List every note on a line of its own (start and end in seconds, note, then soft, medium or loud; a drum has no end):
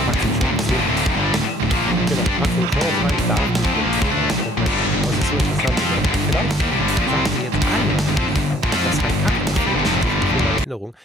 0.05 0.12 D1 medium
0.05 0.13 D2 medium
0.05 0.14 A2 medium
0.13 0.22 D1 loud
0.13 0.23 D2 medium
0.13 0.23 A2 loud
0.13 kick loud
0.22 0.40 D1 medium
0.22 0.39 D2 medium
0.22 0.39 A2 medium
0.22 kick medium
0.22 open hi-hat medium
0.41 0.50 F1 medium
0.41 0.51 F2 medium
0.41 0.51 C3 loud
0.41 kick loud
0.51 0.68 D1 medium
0.51 0.67 D2 medium
0.51 0.67 A2 medium
0.59 snare loud
0.59 open hi-hat medium
0.69 0.78 A#1 medium
0.69 0.79 A#2 medium
0.69 0.79 F3 medium
0.69 kick loud
0.79 0.88 G1 medium
0.79 0.88 G2 medium
0.79 0.88 D3 loud
0.88 1.05 D1 medium
0.88 1.06 D2 medium
0.88 1.07 A2 medium
0.88 1.07 D3 medium
0.97 open hi-hat medium
1.06 1.15 F1 loud
1.06 1.16 F2 medium
1.06 1.16 C3 loud
1.06 kick loud
1.16 1.33 G1 loud
1.16 1.34 G2 medium
1.16 1.34 D3 loud
1.16 1.34 G3 loud
1.34 1.43 D1 medium
1.34 1.43 D2 medium
1.34 1.44 A2 medium
1.34 snare loud
1.34 open hi-hat medium
1.43 muted picked electric bass stroke soft
1.43 muted distorted electric guitar stroke medium
1.61 1.70 D1 medium
1.61 1.71 D2 medium
1.61 1.72 A2 medium
1.71 1.87 A#1 medium
1.71 1.89 A#2 medium
1.71 1.90 F3 medium
1.71 1.90 A#3 loud
1.71 kick loud
1.71 open hi-hat medium
1.88 1.96 A#1 medium
1.88 1.99 A#2 medium
1.88 2.00 F3 medium
1.97 2.15 A#1 medium
1.97 2.15 A#2 medium
1.97 2.15 F3 medium
2.07 snare loud
2.07 open hi-hat medium
2.16 2.25 A#1 medium
2.16 2.27 A#2 medium
2.16 2.27 F3 medium
2.26 2.35 G2 medium
2.26 2.36 G3 medium
2.26 2.36 D4 loud
2.26 kick loud
2.36 2.44 A#1 medium
2.36 2.45 A#2 medium
2.36 2.46 F3 medium
2.45 2.62 A#1 medium
2.45 2.61 A#2 medium
2.45 2.61 F3 medium
2.45 kick loud
2.45 open hi-hat medium
2.72 2.81 C#2 medium
2.72 2.82 C#3 medium
2.72 2.82 G#3 loud
2.72 kick loud
2.81 2.99 G2 medium
2.81 3.00 G3 medium
2.81 3.00 D4 medium
2.81 3.01 G4 medium
2.81 snare loud
2.81 open hi-hat medium
3.00 3.09 A#1 medium
3.00 3.08 A#2 medium
3.00 3.09 F3 medium
3.09 3.18 A#1 loud
3.09 3.17 A#2 medium
3.09 3.18 F3 loud
3.09 kick loud
3.18 3.36 A#1 medium
3.18 3.33 A#2 medium
3.18 3.34 F3 medium
3.18 kick medium
3.18 open hi-hat medium
3.37 3.46 C#2 medium
3.37 3.46 C#3 medium
3.37 3.46 G#3 medium
3.37 kick loud
3.47 3.64 A#1 medium
3.47 3.61 A#2 medium
3.47 3.61 F3 medium
3.55 snare loud
3.55 open hi-hat medium
3.65 3.73 F2 medium
3.65 3.73 F3 medium
3.65 3.74 C4 medium
3.65 kick medium
3.73 3.83 D2 medium
3.73 3.82 D3 medium
3.73 3.83 A3 medium
3.83 4.02 A#1 medium
3.83 4.01 A#2 medium
3.83 4.01 F3 loud
3.83 4.01 A#3 loud
3.93 open hi-hat medium
4.01 4.10 C#2 loud
4.01 4.09 C#3 medium
4.01 4.10 G#3 loud
4.01 kick loud
4.10 4.29 D2 medium
4.10 4.28 D3 medium
4.10 4.29 A3 medium
4.10 4.29 D4 loud
4.29 4.38 A#1 medium
4.29 4.37 A#2 medium
4.29 4.39 F3 medium
4.29 snare loud
4.29 open hi-hat medium
4.38 muted distorted electric guitar stroke medium
4.38 muted picked electric bass stroke soft
4.57 4.65 A#1 medium
4.57 4.65 A#2 medium
4.57 4.66 F3 medium
4.66 4.83 G1 medium
4.66 4.83 G2 medium
4.66 4.83 D3 medium
4.66 4.85 G3 medium
4.66 kick loud
4.66 crash medium
4.84 4.94 G1 medium
4.84 4.92 G2 medium
4.84 4.92 D3 medium
4.93 5.12 G1 medium
4.93 5.08 G2 medium
4.93 5.08 D3 medium
5.03 snare loud
5.03 open hi-hat medium
5.12 5.21 G1 medium
5.12 5.21 G2 medium
5.12 5.22 D3 medium
5.21 5.30 F2 medium
5.21 5.31 F3 medium
5.21 5.31 C4 medium
5.21 kick medium
5.31 5.39 G1 medium
5.31 5.40 G2 medium
5.31 5.40 D3 medium
5.40 5.57 G1 medium
5.40 5.55 G2 medium
5.40 5.55 D3 medium
5.40 kick medium
5.40 open hi-hat medium
5.67 5.77 A#1 medium
5.67 5.76 A#2 medium
5.67 5.75 F3 loud
5.67 kick loud
5.76 5.95 F2 loud
5.76 5.95 F3 medium
5.76 5.95 C4 loud
5.76 5.95 F4 loud
5.76 snare loud
5.76 open hi-hat medium
5.95 6.04 G1 medium
5.95 6.03 G2 medium
5.95 6.03 D3 medium
6.04 6.13 G1 loud
6.04 6.13 G2 medium
6.04 6.13 D3 medium
6.04 kick loud
6.13 6.31 G1 medium
6.13 6.29 G2 medium
6.13 6.29 D3 medium
6.13 kick medium
6.13 open hi-hat medium
6.32 6.41 A#1 medium
6.32 6.41 A#2 medium
6.32 6.42 F3 loud
6.32 kick loud
6.43 6.59 G1 medium
6.43 6.57 G2 medium
6.43 6.57 D3 medium
6.51 snare loud
6.51 open hi-hat medium
6.60 6.69 D#2 medium
6.60 6.70 D#3 medium
6.60 6.70 A#3 medium
6.60 kick loud
6.70 6.79 C2 medium
6.70 6.79 C3 medium
6.70 6.79 G3 loud
6.79 6.96 G1 medium
6.79 6.97 G2 medium
6.79 6.97 D3 medium
6.79 6.98 G3 loud
6.88 open hi-hat medium
6.97 7.06 A#1 loud
6.97 7.07 A#2 medium
6.97 7.07 F3 loud
6.97 kick loud
7.07 7.25 C2 medium
7.07 7.25 C3 medium
7.07 7.25 G3 medium
7.07 7.25 C4 loud
7.25 7.34 G1 medium
7.25 7.34 G2 medium
7.25 7.35 D3 medium
7.25 snare loud
7.25 open hi-hat medium
7.35 muted picked electric bass stroke soft
7.35 muted distorted electric guitar stroke medium
7.53 7.61 G1 medium
7.53 7.61 G2 medium
7.53 7.62 D3 medium
7.62 7.79 G1 medium
7.62 7.80 G2 medium
7.62 7.81 D3 loud
7.62 7.81 G3 medium
7.62 kick loud
7.62 open hi-hat medium
7.81 7.89 G1 medium
7.81 7.89 G2 medium
7.81 7.89 D3 medium
7.90 8.07 G1 medium
7.90 8.05 G2 medium
7.90 8.05 D3 medium
7.99 snare loud
7.99 open hi-hat medium
8.08 8.16 G1 medium
8.08 8.18 G2 medium
8.08 8.16 D3 medium
8.17 8.26 F2 medium
8.17 8.26 F3 loud
8.17 8.26 C4 loud
8.17 kick loud
8.27 8.35 G1 medium
8.27 8.35 G2 medium
8.27 8.36 D3 medium
8.36 8.53 G1 medium
8.36 8.51 G2 medium
8.36 8.51 D3 medium
8.36 kick medium
8.36 open hi-hat medium
8.63 8.73 A#1 medium
8.63 8.73 A#2 medium
8.63 8.71 F3 medium
8.63 kick loud
8.72 8.91 F2 medium
8.72 8.91 F3 medium
8.72 8.91 C4 medium
8.72 8.91 F4 loud
8.72 snare loud
8.72 open hi-hat medium
8.91 9.00 G1 medium
8.91 8.99 G2 medium
8.91 9.00 D3 medium
9.00 9.09 G1 loud
9.00 9.10 G2 medium
9.00 9.10 D3 loud
9.00 kick loud
9.10 9.27 G1 medium
9.10 9.26 G2 medium
9.10 9.26 D3 medium
9.10 kick medium
9.10 open hi-hat medium
9.28 9.37 A#1 medium
9.28 9.38 A#2 medium
9.28 9.38 F3 loud
9.28 kick loud
9.38 9.56 G1 medium
9.38 9.53 G2 medium
9.38 9.53 D3 medium
9.47 snare loud
9.47 open hi-hat medium
9.56 9.65 D#2 loud
9.56 9.66 D#3 medium
9.56 9.66 A#3 loud
9.56 kick loud
9.65 9.75 C2 medium
9.65 9.74 C3 medium
9.65 9.75 G3 loud
9.75 9.84 G1 medium
9.75 9.83 G2 medium
9.75 9.84 D3 medium
9.84 10.02 F1 medium
9.84 10.02 F2 medium
9.84 10.02 C3 medium
9.84 10.03 F3 medium
9.84 snare medium
10.02 10.29 G1 medium
10.02 10.30 G2 medium
10.02 10.30 D3 medium
10.02 10.31 G3 loud
10.02 kick medium
10.22 mid tom medium
10.30 10.40 A#1 loud
10.30 10.39 A#2 medium
10.30 10.39 F3 medium
10.39 10.58 G1 loud
10.39 10.58 G2 medium
10.39 10.58 D3 medium
10.39 10.58 G3 medium
10.39 floor tom medium
10.58 10.64 D1 medium
10.58 10.64 D2 medium
10.58 10.64 A2 medium
10.58 10.64 D3 medium
10.58 kick loud
10.58 crash loud